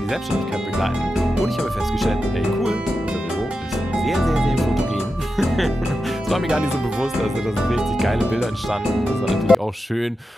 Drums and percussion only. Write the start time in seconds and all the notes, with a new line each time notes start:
0.09 high conga, maracas
0.30 high bongo, low bongo, high conga, claves, maracas
0.52 high bongo, maracas
0.73 high bongo, high conga, maracas
0.95 high bongo, high conga, maracas
1.16 high bongo, high conga, claves, maracas
1.37 high bongo, high conga, maracas
1.58 high bongo, high conga, maracas
1.80 high bongo, high conga, maracas
2.01 high bongo, low bongo, high conga, claves, maracas
2.22 high bongo, high conga, maracas
2.44 high bongo, high conga, claves, maracas
2.65 high bongo, high conga, maracas
2.87 high bongo, high conga, maracas
3.08 high bongo, claves, maracas
3.30 high bongo, high conga, maracas
3.51 high conga, maracas
3.72 high bongo, low bongo, high conga, claves, maracas
3.94 high bongo, high conga, maracas
4.15 high bongo, high conga, maracas
4.36 high bongo, high conga, maracas
4.57 high bongo, high conga, claves, maracas
4.78 high bongo, high conga, maracas
4.99 high bongo, high conga, maracas
5.21 high bongo, high conga, maracas
5.42 high bongo, low bongo, high conga, claves, maracas
5.64 high conga, maracas
5.85 high bongo, high conga, claves, maracas
6.06 high bongo, high conga, maracas
6.27 high bongo, high conga, maracas
6.49 high bongo, claves, maracas
6.70 high bongo, high conga, maracas
6.92 high conga, maracas
7.13 high bongo, low bongo, high conga, claves, maracas
7.35 high bongo, maracas
7.56 high bongo, high conga, maracas
7.78 high bongo, high conga, maracas
7.99 high bongo, high conga, claves, maracas
8.21 high bongo, high conga, maracas
8.42 high bongo, high conga, maracas
8.64 high bongo, high conga, maracas
8.85 high bongo, high conga, claves, maracas
9.06 low bongo, high conga, maracas
9.27 high bongo, high conga, claves, maracas
9.49 maracas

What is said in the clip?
die Selbstständigkeit begleiten. Und ich habe festgestellt, hey cool, unser Büro ist sehr, sehr, sehr fotogen. Es war mir gar nicht so bewusst, also da sind richtig geile Bilder entstanden. Das war natürlich auch schön.